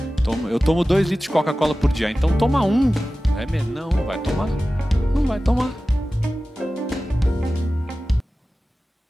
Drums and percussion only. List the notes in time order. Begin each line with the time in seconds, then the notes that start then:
0.17 kick, closed hi-hat
0.29 finger snap, snare, closed hi-hat
0.61 kick, closed hi-hat
0.84 closed hi-hat
0.95 closed hi-hat
1.28 closed hi-hat
1.48 closed hi-hat
1.62 finger snap, snare, closed hi-hat
1.82 kick, closed hi-hat
1.95 closed hi-hat
2.16 snare, closed hi-hat
2.27 closed hi-hat
2.49 snare, closed hi-hat
2.62 closed hi-hat
2.81 closed hi-hat
2.93 finger snap, snare, closed hi-hat
3.14 closed hi-hat
3.25 kick, closed hi-hat
3.48 closed hi-hat
3.59 closed hi-hat
3.80 closed hi-hat
3.91 kick, closed hi-hat
4.12 closed hi-hat
4.26 finger snap, snare, closed hi-hat
4.47 closed hi-hat
4.59 closed hi-hat
4.81 closed hi-hat
4.91 kick, closed hi-hat
5.15 snare
5.26 closed hi-hat
5.45 kick, closed hi-hat
5.57 finger snap, snare, closed hi-hat
5.78 closed hi-hat
5.89 kick, closed hi-hat
6.12 closed hi-hat
6.23 closed hi-hat
6.45 closed hi-hat
6.56 closed hi-hat
6.76 closed hi-hat
6.89 finger snap, snare, closed hi-hat
7.10 closed hi-hat
7.22 kick, open hi-hat
7.45 snare, closed hi-hat
7.55 closed hi-hat
7.90 closed hi-hat
8.10 kick, closed hi-hat